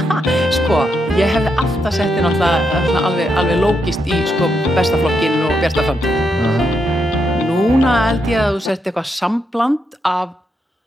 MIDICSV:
0, 0, Header, 1, 10, 480
1, 0, Start_track
1, 0, Tempo, 550459
1, 223, Time_signature, 4, 2, 24, 8
1, 7583, End_track
2, 0, Start_track
2, 0, Title_t, "Alto saxophone"
2, 0, Program_c, 0, 65
2, 234, Note_on_c, 0, 72, 105
2, 593, Note_on_c, 0, 70, 100
2, 606, Note_off_c, 0, 72, 0
2, 946, Note_off_c, 0, 70, 0
2, 955, Note_on_c, 0, 69, 88
2, 1395, Note_off_c, 0, 69, 0
2, 1680, Note_on_c, 0, 67, 91
2, 2150, Note_on_c, 0, 72, 105
2, 2163, Note_off_c, 0, 67, 0
2, 2506, Note_off_c, 0, 72, 0
2, 2511, Note_on_c, 0, 70, 104
2, 2840, Note_off_c, 0, 70, 0
2, 2867, Note_on_c, 0, 69, 87
2, 3311, Note_off_c, 0, 69, 0
2, 3588, Note_on_c, 0, 67, 101
2, 4066, Note_on_c, 0, 70, 113
2, 4079, Note_off_c, 0, 67, 0
2, 4427, Note_off_c, 0, 70, 0
2, 4432, Note_on_c, 0, 69, 105
2, 4761, Note_off_c, 0, 69, 0
2, 4793, Note_on_c, 0, 67, 93
2, 4899, Note_off_c, 0, 67, 0
2, 5025, Note_on_c, 0, 69, 102
2, 5133, Note_off_c, 0, 69, 0
2, 5265, Note_on_c, 0, 67, 107
2, 5711, Note_off_c, 0, 67, 0
2, 5746, Note_on_c, 0, 65, 85
2, 7392, Note_off_c, 0, 65, 0
2, 7583, End_track
3, 0, Start_track
3, 0, Title_t, "Clean electric guitar"
3, 0, Program_c, 1, 27
3, 0, Note_on_c, 1, 53, 59
3, 0, Note_on_c, 1, 58, 63
3, 0, Note_on_c, 1, 62, 65
3, 0, Note_on_c, 1, 67, 70
3, 128, Note_off_c, 1, 53, 0
3, 130, Note_off_c, 1, 58, 0
3, 130, Note_off_c, 1, 62, 0
3, 133, Note_off_c, 1, 67, 0
3, 223, Note_on_c, 1, 51, 70
3, 224, Note_on_c, 1, 58, 74
3, 228, Note_on_c, 1, 60, 82
3, 228, Note_on_c, 1, 67, 70
3, 369, Note_off_c, 1, 51, 0
3, 370, Note_off_c, 1, 58, 0
3, 372, Note_off_c, 1, 60, 0
3, 372, Note_off_c, 1, 67, 0
3, 456, Note_on_c, 1, 51, 60
3, 458, Note_on_c, 1, 58, 63
3, 462, Note_on_c, 1, 60, 67
3, 466, Note_on_c, 1, 67, 65
3, 568, Note_off_c, 1, 67, 0
3, 574, Note_off_c, 1, 60, 0
3, 578, Note_off_c, 1, 58, 0
3, 579, Note_on_c, 1, 67, 54
3, 582, Note_off_c, 1, 51, 0
3, 584, Note_on_c, 1, 60, 45
3, 589, Note_on_c, 1, 58, 39
3, 724, Note_off_c, 1, 67, 0
3, 726, Note_off_c, 1, 60, 0
3, 728, Note_off_c, 1, 58, 0
3, 933, Note_on_c, 1, 51, 62
3, 938, Note_on_c, 1, 58, 65
3, 943, Note_on_c, 1, 60, 67
3, 947, Note_on_c, 1, 67, 65
3, 1084, Note_off_c, 1, 51, 0
3, 1087, Note_off_c, 1, 58, 0
3, 1089, Note_off_c, 1, 60, 0
3, 1091, Note_off_c, 1, 67, 0
3, 1415, Note_on_c, 1, 51, 60
3, 1419, Note_on_c, 1, 58, 63
3, 1421, Note_on_c, 1, 60, 54
3, 1425, Note_on_c, 1, 67, 62
3, 1565, Note_off_c, 1, 51, 0
3, 1567, Note_off_c, 1, 58, 0
3, 1568, Note_off_c, 1, 60, 0
3, 1570, Note_off_c, 1, 67, 0
3, 1899, Note_on_c, 1, 51, 57
3, 1901, Note_on_c, 1, 58, 59
3, 1904, Note_on_c, 1, 60, 61
3, 1908, Note_on_c, 1, 67, 64
3, 2046, Note_off_c, 1, 51, 0
3, 2048, Note_off_c, 1, 58, 0
3, 2049, Note_off_c, 1, 60, 0
3, 2051, Note_off_c, 1, 67, 0
3, 2133, Note_on_c, 1, 53, 67
3, 2136, Note_on_c, 1, 58, 83
3, 2139, Note_on_c, 1, 62, 70
3, 2140, Note_on_c, 1, 67, 76
3, 2284, Note_off_c, 1, 53, 0
3, 2285, Note_off_c, 1, 58, 0
3, 2287, Note_off_c, 1, 62, 0
3, 2287, Note_off_c, 1, 67, 0
3, 2373, Note_on_c, 1, 53, 59
3, 2378, Note_on_c, 1, 58, 67
3, 2379, Note_on_c, 1, 62, 63
3, 2383, Note_on_c, 1, 67, 63
3, 2523, Note_off_c, 1, 53, 0
3, 2526, Note_off_c, 1, 58, 0
3, 2527, Note_off_c, 1, 62, 0
3, 2529, Note_off_c, 1, 67, 0
3, 2854, Note_on_c, 1, 53, 62
3, 2859, Note_on_c, 1, 58, 59
3, 2861, Note_on_c, 1, 62, 68
3, 2863, Note_on_c, 1, 67, 69
3, 2961, Note_off_c, 1, 67, 0
3, 2969, Note_off_c, 1, 62, 0
3, 2972, Note_on_c, 1, 67, 48
3, 2974, Note_off_c, 1, 58, 0
3, 2979, Note_on_c, 1, 62, 46
3, 2981, Note_off_c, 1, 53, 0
3, 2985, Note_on_c, 1, 58, 43
3, 3120, Note_off_c, 1, 67, 0
3, 3124, Note_off_c, 1, 62, 0
3, 3126, Note_off_c, 1, 58, 0
3, 3333, Note_on_c, 1, 53, 55
3, 3335, Note_on_c, 1, 58, 59
3, 3338, Note_on_c, 1, 62, 62
3, 3342, Note_on_c, 1, 67, 58
3, 3484, Note_off_c, 1, 53, 0
3, 3485, Note_off_c, 1, 58, 0
3, 3486, Note_off_c, 1, 62, 0
3, 3488, Note_off_c, 1, 67, 0
3, 3816, Note_on_c, 1, 53, 56
3, 3822, Note_on_c, 1, 58, 63
3, 3825, Note_on_c, 1, 62, 59
3, 3829, Note_on_c, 1, 67, 66
3, 3965, Note_off_c, 1, 53, 0
3, 3968, Note_off_c, 1, 58, 0
3, 3970, Note_off_c, 1, 62, 0
3, 3972, Note_off_c, 1, 67, 0
3, 4054, Note_on_c, 1, 51, 71
3, 4057, Note_on_c, 1, 58, 77
3, 4059, Note_on_c, 1, 60, 71
3, 4062, Note_on_c, 1, 67, 81
3, 4205, Note_off_c, 1, 51, 0
3, 4206, Note_off_c, 1, 58, 0
3, 4207, Note_off_c, 1, 60, 0
3, 4209, Note_off_c, 1, 67, 0
3, 4291, Note_on_c, 1, 51, 65
3, 4293, Note_on_c, 1, 58, 62
3, 4297, Note_on_c, 1, 60, 69
3, 4301, Note_on_c, 1, 67, 73
3, 4403, Note_off_c, 1, 67, 0
3, 4408, Note_off_c, 1, 60, 0
3, 4413, Note_off_c, 1, 58, 0
3, 4414, Note_on_c, 1, 67, 57
3, 4418, Note_on_c, 1, 60, 51
3, 4420, Note_off_c, 1, 51, 0
3, 4424, Note_on_c, 1, 58, 43
3, 4561, Note_off_c, 1, 67, 0
3, 4563, Note_off_c, 1, 60, 0
3, 4566, Note_off_c, 1, 58, 0
3, 4775, Note_on_c, 1, 51, 58
3, 4780, Note_on_c, 1, 58, 62
3, 4782, Note_on_c, 1, 60, 67
3, 4785, Note_on_c, 1, 67, 71
3, 4925, Note_off_c, 1, 51, 0
3, 4927, Note_off_c, 1, 58, 0
3, 4929, Note_off_c, 1, 60, 0
3, 4930, Note_off_c, 1, 67, 0
3, 5259, Note_on_c, 1, 51, 57
3, 5263, Note_on_c, 1, 58, 65
3, 5266, Note_on_c, 1, 60, 57
3, 5267, Note_on_c, 1, 67, 68
3, 5407, Note_off_c, 1, 51, 0
3, 5409, Note_off_c, 1, 58, 0
3, 5411, Note_off_c, 1, 60, 0
3, 5412, Note_off_c, 1, 67, 0
3, 5736, Note_on_c, 1, 51, 62
3, 5743, Note_on_c, 1, 58, 57
3, 5748, Note_on_c, 1, 60, 60
3, 5748, Note_on_c, 1, 67, 64
3, 5886, Note_off_c, 1, 51, 0
3, 5890, Note_off_c, 1, 58, 0
3, 5892, Note_off_c, 1, 60, 0
3, 5892, Note_off_c, 1, 67, 0
3, 5978, Note_on_c, 1, 53, 73
3, 5981, Note_on_c, 1, 58, 79
3, 5983, Note_on_c, 1, 62, 74
3, 5983, Note_on_c, 1, 67, 84
3, 6127, Note_off_c, 1, 53, 0
3, 6129, Note_off_c, 1, 58, 0
3, 6130, Note_off_c, 1, 62, 0
3, 6130, Note_off_c, 1, 67, 0
3, 6218, Note_on_c, 1, 53, 65
3, 6222, Note_on_c, 1, 58, 58
3, 6224, Note_on_c, 1, 62, 64
3, 6229, Note_on_c, 1, 67, 65
3, 6368, Note_off_c, 1, 53, 0
3, 6370, Note_off_c, 1, 58, 0
3, 6371, Note_off_c, 1, 62, 0
3, 6373, Note_off_c, 1, 67, 0
3, 6698, Note_on_c, 1, 53, 65
3, 6701, Note_on_c, 1, 58, 68
3, 6704, Note_on_c, 1, 62, 78
3, 6708, Note_on_c, 1, 67, 74
3, 6807, Note_off_c, 1, 67, 0
3, 6812, Note_off_c, 1, 62, 0
3, 6817, Note_off_c, 1, 58, 0
3, 6818, Note_on_c, 1, 67, 58
3, 6822, Note_on_c, 1, 62, 47
3, 6824, Note_off_c, 1, 53, 0
3, 6828, Note_on_c, 1, 58, 45
3, 6964, Note_off_c, 1, 67, 0
3, 6967, Note_off_c, 1, 62, 0
3, 6969, Note_off_c, 1, 58, 0
3, 7175, Note_on_c, 1, 53, 63
3, 7179, Note_on_c, 1, 58, 67
3, 7181, Note_on_c, 1, 62, 66
3, 7187, Note_on_c, 1, 67, 72
3, 7327, Note_off_c, 1, 53, 0
3, 7329, Note_off_c, 1, 58, 0
3, 7330, Note_off_c, 1, 62, 0
3, 7333, Note_off_c, 1, 67, 0
3, 7583, End_track
4, 0, Start_track
4, 0, Title_t, "Tine electric piano"
4, 0, Program_c, 2, 4
4, 111, Note_on_c, 2, 58, 73
4, 116, Note_on_c, 2, 62, 74
4, 153, Note_off_c, 2, 58, 0
4, 156, Note_off_c, 2, 62, 0
4, 221, Note_on_c, 2, 53, 75
4, 223, Note_on_c, 2, 58, 72
4, 229, Note_on_c, 2, 62, 87
4, 588, Note_off_c, 2, 53, 0
4, 589, Note_off_c, 2, 58, 0
4, 592, Note_off_c, 2, 62, 0
4, 1420, Note_on_c, 2, 53, 76
4, 1423, Note_on_c, 2, 58, 71
4, 1428, Note_on_c, 2, 65, 79
4, 1604, Note_off_c, 2, 53, 0
4, 1606, Note_off_c, 2, 58, 0
4, 1608, Note_off_c, 2, 65, 0
4, 1891, Note_on_c, 2, 53, 64
4, 1901, Note_on_c, 2, 62, 80
4, 1902, Note_on_c, 2, 58, 64
4, 2080, Note_off_c, 2, 53, 0
4, 2085, Note_off_c, 2, 58, 0
4, 2085, Note_off_c, 2, 62, 0
4, 2385, Note_on_c, 2, 58, 76
4, 2394, Note_on_c, 2, 62, 84
4, 2430, Note_off_c, 2, 58, 0
4, 2434, Note_off_c, 2, 62, 0
4, 2512, Note_on_c, 2, 53, 65
4, 2516, Note_on_c, 2, 58, 59
4, 2521, Note_on_c, 2, 62, 72
4, 2597, Note_off_c, 2, 53, 0
4, 2599, Note_off_c, 2, 58, 0
4, 2602, Note_off_c, 2, 62, 0
4, 2747, Note_on_c, 2, 53, 61
4, 2751, Note_on_c, 2, 58, 57
4, 2755, Note_on_c, 2, 62, 70
4, 2834, Note_off_c, 2, 53, 0
4, 2836, Note_off_c, 2, 58, 0
4, 2838, Note_off_c, 2, 62, 0
4, 2981, Note_on_c, 2, 53, 80
4, 2985, Note_on_c, 2, 55, 73
4, 2989, Note_on_c, 2, 62, 94
4, 3255, Note_off_c, 2, 53, 0
4, 3257, Note_off_c, 2, 55, 0
4, 3259, Note_off_c, 2, 62, 0
4, 3704, Note_on_c, 2, 53, 86
4, 3713, Note_on_c, 2, 58, 80
4, 3716, Note_on_c, 2, 62, 95
4, 3793, Note_off_c, 2, 53, 0
4, 3797, Note_off_c, 2, 58, 0
4, 3799, Note_off_c, 2, 62, 0
4, 3939, Note_on_c, 2, 58, 70
4, 3948, Note_on_c, 2, 62, 80
4, 3986, Note_off_c, 2, 58, 0
4, 3991, Note_off_c, 2, 62, 0
4, 4054, Note_on_c, 2, 53, 82
4, 4057, Note_on_c, 2, 58, 70
4, 4063, Note_on_c, 2, 62, 88
4, 4425, Note_off_c, 2, 53, 0
4, 4426, Note_off_c, 2, 58, 0
4, 4429, Note_off_c, 2, 62, 0
4, 5257, Note_on_c, 2, 53, 78
4, 5263, Note_on_c, 2, 58, 70
4, 5267, Note_on_c, 2, 65, 81
4, 5444, Note_off_c, 2, 53, 0
4, 5447, Note_off_c, 2, 58, 0
4, 5449, Note_off_c, 2, 65, 0
4, 5744, Note_on_c, 2, 58, 64
4, 5745, Note_on_c, 2, 53, 67
4, 5753, Note_on_c, 2, 63, 78
4, 5927, Note_off_c, 2, 58, 0
4, 5928, Note_off_c, 2, 53, 0
4, 5932, Note_off_c, 2, 63, 0
4, 6213, Note_on_c, 2, 58, 70
4, 6225, Note_on_c, 2, 62, 82
4, 6265, Note_off_c, 2, 58, 0
4, 6271, Note_off_c, 2, 62, 0
4, 6338, Note_on_c, 2, 53, 81
4, 6345, Note_on_c, 2, 58, 74
4, 6345, Note_on_c, 2, 62, 88
4, 6431, Note_off_c, 2, 53, 0
4, 6435, Note_off_c, 2, 58, 0
4, 6435, Note_off_c, 2, 62, 0
4, 6583, Note_on_c, 2, 53, 76
4, 6587, Note_on_c, 2, 58, 72
4, 6591, Note_on_c, 2, 65, 84
4, 6674, Note_off_c, 2, 53, 0
4, 6676, Note_off_c, 2, 58, 0
4, 6678, Note_off_c, 2, 65, 0
4, 6816, Note_on_c, 2, 53, 97
4, 6822, Note_on_c, 2, 58, 85
4, 6826, Note_on_c, 2, 62, 103
4, 7094, Note_off_c, 2, 53, 0
4, 7097, Note_off_c, 2, 58, 0
4, 7099, Note_off_c, 2, 62, 0
4, 7545, Note_on_c, 2, 53, 90
4, 7552, Note_on_c, 2, 58, 85
4, 7583, Note_off_c, 2, 53, 0
4, 7583, Note_off_c, 2, 58, 0
4, 7583, End_track
5, 0, Start_track
5, 0, Title_t, "Trombone"
5, 0, Program_c, 3, 57
5, 239, Note_on_c, 3, 60, 86
5, 589, Note_on_c, 3, 58, 87
5, 602, Note_off_c, 3, 60, 0
5, 922, Note_off_c, 3, 58, 0
5, 928, Note_on_c, 3, 57, 74
5, 1380, Note_off_c, 3, 57, 0
5, 1676, Note_on_c, 3, 55, 83
5, 2149, Note_on_c, 3, 60, 98
5, 2162, Note_off_c, 3, 55, 0
5, 2493, Note_off_c, 3, 60, 0
5, 2498, Note_on_c, 3, 58, 86
5, 2833, Note_off_c, 3, 58, 0
5, 2866, Note_on_c, 3, 57, 70
5, 3310, Note_off_c, 3, 57, 0
5, 3584, Note_on_c, 3, 55, 92
5, 4063, Note_on_c, 3, 58, 92
5, 4076, Note_off_c, 3, 55, 0
5, 4423, Note_off_c, 3, 58, 0
5, 4428, Note_on_c, 3, 57, 83
5, 4759, Note_off_c, 3, 57, 0
5, 4787, Note_on_c, 3, 55, 72
5, 4894, Note_off_c, 3, 55, 0
5, 5028, Note_on_c, 3, 57, 81
5, 5135, Note_off_c, 3, 57, 0
5, 5281, Note_on_c, 3, 55, 90
5, 5720, Note_off_c, 3, 55, 0
5, 5760, Note_on_c, 3, 53, 74
5, 7399, Note_off_c, 3, 53, 0
5, 7583, End_track
6, 0, Start_track
6, 0, Title_t, "Clean electric guitar"
6, 0, Program_c, 4, 27
6, 0, Note_on_c, 4, 55, 71
6, 133, Note_off_c, 4, 55, 0
6, 216, Note_on_c, 4, 48, 92
6, 373, Note_off_c, 4, 48, 0
6, 580, Note_on_c, 4, 50, 65
6, 737, Note_off_c, 4, 50, 0
6, 816, Note_on_c, 4, 51, 65
6, 974, Note_off_c, 4, 51, 0
6, 1171, Note_on_c, 4, 50, 82
6, 1330, Note_off_c, 4, 50, 0
6, 1412, Note_on_c, 4, 48, 75
6, 1571, Note_off_c, 4, 48, 0
6, 1774, Note_on_c, 4, 51, 68
6, 1933, Note_off_c, 4, 51, 0
6, 2017, Note_on_c, 4, 50, 74
6, 2175, Note_off_c, 4, 50, 0
6, 2371, Note_on_c, 4, 51, 73
6, 2529, Note_off_c, 4, 51, 0
6, 2614, Note_on_c, 4, 50, 80
6, 2772, Note_off_c, 4, 50, 0
6, 2978, Note_on_c, 4, 53, 73
6, 3136, Note_off_c, 4, 53, 0
6, 3221, Note_on_c, 4, 50, 70
6, 3378, Note_off_c, 4, 50, 0
6, 3581, Note_on_c, 4, 53, 84
6, 3737, Note_off_c, 4, 53, 0
6, 3823, Note_on_c, 4, 55, 75
6, 3978, Note_off_c, 4, 55, 0
6, 4055, Note_on_c, 4, 48, 94
6, 4213, Note_off_c, 4, 48, 0
6, 4421, Note_on_c, 4, 50, 72
6, 4578, Note_off_c, 4, 50, 0
6, 4659, Note_on_c, 4, 51, 67
6, 4817, Note_off_c, 4, 51, 0
6, 5015, Note_on_c, 4, 50, 93
6, 5173, Note_off_c, 4, 50, 0
6, 5252, Note_on_c, 4, 48, 76
6, 5411, Note_off_c, 4, 48, 0
6, 5622, Note_on_c, 4, 51, 65
6, 5779, Note_off_c, 4, 51, 0
6, 5866, Note_on_c, 4, 50, 75
6, 6022, Note_off_c, 4, 50, 0
6, 6222, Note_on_c, 4, 53, 68
6, 6378, Note_off_c, 4, 53, 0
6, 6461, Note_on_c, 4, 46, 82
6, 6618, Note_off_c, 4, 46, 0
6, 7067, Note_on_c, 4, 50, 72
6, 7223, Note_off_c, 4, 50, 0
6, 7583, End_track
7, 0, Start_track
7, 0, Title_t, "Trombone section"
7, 0, Program_c, 5, 61
7, 230, Note_on_c, 5, 48, 85
7, 564, Note_off_c, 5, 48, 0
7, 593, Note_on_c, 5, 46, 81
7, 944, Note_on_c, 5, 45, 72
7, 946, Note_off_c, 5, 46, 0
7, 1389, Note_off_c, 5, 45, 0
7, 1675, Note_on_c, 5, 43, 76
7, 2115, Note_off_c, 5, 43, 0
7, 2150, Note_on_c, 5, 48, 89
7, 2509, Note_off_c, 5, 48, 0
7, 2516, Note_on_c, 5, 46, 86
7, 2843, Note_off_c, 5, 46, 0
7, 2872, Note_on_c, 5, 45, 76
7, 3313, Note_off_c, 5, 45, 0
7, 3584, Note_on_c, 5, 43, 84
7, 4029, Note_off_c, 5, 43, 0
7, 4054, Note_on_c, 5, 46, 99
7, 4421, Note_off_c, 5, 46, 0
7, 4423, Note_on_c, 5, 45, 83
7, 4756, Note_off_c, 5, 45, 0
7, 4790, Note_on_c, 5, 43, 77
7, 4896, Note_off_c, 5, 43, 0
7, 5026, Note_on_c, 5, 45, 85
7, 5133, Note_off_c, 5, 45, 0
7, 5267, Note_on_c, 5, 43, 81
7, 5712, Note_off_c, 5, 43, 0
7, 5750, Note_on_c, 5, 41, 72
7, 7394, Note_off_c, 5, 41, 0
7, 7583, End_track
8, 0, Start_track
8, 0, Title_t, "Fingered electric bass"
8, 0, Program_c, 6, 33
8, 0, Note_on_c, 6, 51, 80
8, 181, Note_off_c, 6, 51, 0
8, 232, Note_on_c, 6, 41, 100
8, 426, Note_off_c, 6, 41, 0
8, 469, Note_on_c, 6, 39, 85
8, 664, Note_off_c, 6, 39, 0
8, 952, Note_on_c, 6, 39, 84
8, 1145, Note_off_c, 6, 39, 0
8, 1184, Note_on_c, 6, 36, 89
8, 1481, Note_off_c, 6, 36, 0
8, 1546, Note_on_c, 6, 39, 88
8, 1642, Note_off_c, 6, 39, 0
8, 1661, Note_on_c, 6, 41, 89
8, 1762, Note_off_c, 6, 41, 0
8, 1907, Note_on_c, 6, 41, 78
8, 2102, Note_off_c, 6, 41, 0
8, 2141, Note_on_c, 6, 39, 99
8, 2338, Note_off_c, 6, 39, 0
8, 2387, Note_on_c, 6, 38, 85
8, 2582, Note_off_c, 6, 38, 0
8, 2861, Note_on_c, 6, 38, 86
8, 3058, Note_off_c, 6, 38, 0
8, 3105, Note_on_c, 6, 34, 98
8, 3402, Note_off_c, 6, 34, 0
8, 3474, Note_on_c, 6, 38, 85
8, 3566, Note_off_c, 6, 38, 0
8, 3588, Note_on_c, 6, 39, 88
8, 3687, Note_off_c, 6, 39, 0
8, 3825, Note_on_c, 6, 51, 82
8, 4021, Note_off_c, 6, 51, 0
8, 4067, Note_on_c, 6, 41, 102
8, 4262, Note_off_c, 6, 41, 0
8, 4302, Note_on_c, 6, 39, 85
8, 4499, Note_off_c, 6, 39, 0
8, 4784, Note_on_c, 6, 39, 88
8, 4981, Note_off_c, 6, 39, 0
8, 5021, Note_on_c, 6, 36, 97
8, 5320, Note_off_c, 6, 36, 0
8, 5387, Note_on_c, 6, 39, 86
8, 5483, Note_off_c, 6, 39, 0
8, 5507, Note_on_c, 6, 41, 90
8, 5606, Note_off_c, 6, 41, 0
8, 5751, Note_on_c, 6, 34, 78
8, 5945, Note_off_c, 6, 34, 0
8, 5987, Note_on_c, 6, 39, 95
8, 6183, Note_off_c, 6, 39, 0
8, 6218, Note_on_c, 6, 38, 84
8, 6418, Note_off_c, 6, 38, 0
8, 6701, Note_on_c, 6, 38, 81
8, 6900, Note_off_c, 6, 38, 0
8, 6941, Note_on_c, 6, 34, 92
8, 7242, Note_off_c, 6, 34, 0
8, 7311, Note_on_c, 6, 38, 79
8, 7406, Note_off_c, 6, 38, 0
8, 7583, End_track
9, 0, Start_track
9, 0, Title_t, "Muted clean electric guitar strokes"
9, 6825, Note_on_c, 9, 29, 69
9, 6912, Note_off_c, 9, 29, 0
9, 7583, End_track
10, 0, Start_track
10, 0, Title_t, "Muted fingered electric bass strokes"
10, 1789, Note_on_c, 9, 29, 37
10, 1876, Note_off_c, 9, 29, 0
10, 5632, Note_on_c, 9, 29, 38
10, 5720, Note_off_c, 9, 29, 0
10, 7583, End_track
0, 0, End_of_file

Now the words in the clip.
Sko, ég hefði alltaf setti náttúrulega svona alveg, alveg lógist í sko, bestaflokkin og bjasta framtíð. Uh -huh. Núna held ég að þú sett eitthvað sambland af,